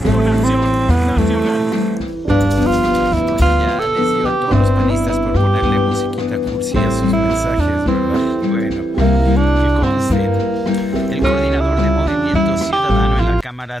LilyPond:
<<
  \new Staff \with { instrumentName = "Grand piano" } { \time 4/4 \key c \major \tempo 4 = 108 <c' g' a' e''>1 | <d' g' b' f''>1 | <c' d' b' e''>1 | <c' g' a' e''>2~ <c' g' a' e''>8 <c' g' a' e''>4. |
<c' g' bes' e''>2.~ <c' g' bes' e''>8 <c' g' bes' e''>8 | <cis' g' a' f'''>2. <g' a' f''>4 | }
  \new Staff \with { instrumentName = "Tenor saxophone" } { \time 4/4 \key c \major \tuplet 3/2 { a4 c'8~ } c'8 b8 a4. r8 | \tuplet 3/2 { d'4 f'8~ } f'8 e'8 \tuplet 3/2 { f'4 a'8~ } a'8 g'8 | \tuplet 3/2 { c'4 e'8 } e'8 g'4. r4 | \tuplet 3/2 { c'4 e'8~ } e'8 d'8 c'4. r8 |
\tuplet 3/2 { bes4 d'8~ } d'8 c'8 bes4. r8 | \tuplet 3/2 { cis'4 e'8~ } e'8 d'8 \tuplet 3/2 { e'4 g'8~ } g'8 f'8 | }
  \new Staff \with { instrumentName = "Nylon-string guitar" } { \time 4/4 \key c \major << { <g c' e'>8 <g c' e'>4. <g c' e'>4 <g c' e'>8 r8 | <f b d'>8 <f b d'>4. <f b d'>8 r8 <f b d'>8 r8 | <e b d'>8 <e b d'>4. <e b d'>4 <e b d'>4 | <g c' e'>8 <g c' e'>4. <g c' e'>4 <g c' e'>4 |
<g bes e'>8 <g bes e'>4. <g bes e'>8 r8 <g bes e'>4 | <g cis' f'>4 <g cis' f'>4 <g cis'>8 r8 <g cis' f'>8 <f c' e'>8 | } \\ { a,2 e2 | g,2 d2 | g,2 g,2 | a,2 e2 |
c2 g,2 | cis2 cis4 r4 | } >> }
  \new Staff \with { instrumentName = "Upright bass" } { \clef bass \time 4/4 \key c \major a,,4. e,8 e,8 r4. | g,,4. d,8 d,8 r4. | g,,4. g,8 g,8 r4. | a,,4. e,8 e,8 r4. |
c,4. g,8 g,8 r4. | cis,4. e,8 e,8 r8 a,,4 | }
  \new DrumStaff \with { instrumentName = "Drums" } \drummode { \time 4/4 <bd ss sn>8 sn8 sn8 <bd ss sn>8 <bd sn>8 sn8 <ss sn>8 <bd sn>8 | <bd sn>8 sn8 <ss sn>8 <bd sn>8 <bd sn>8 <ss sn>8 sn8 <bd sn>8 | <bd ss sn>8 sn8 sn8 <bd ss sn>8 <bd sn>8 sn8 <ss sn>8 <bd sn>8 | <bd sn>8 sn8 <ss sn>8 <bd sn>8 <bd sn>8 <ss sn>8 sn8 <bd sn>8 |
<bd ss sn>8 sn8 sn8 <bd ss sn>8 <bd sn>8 sn8 <ss sn>8 <bd sn>8 | <bd sn>8 sn8 <ss sn>8 <bd sn>8 <bd sn>8 <ss sn>8 sn8 <bd sn>8 | }
>>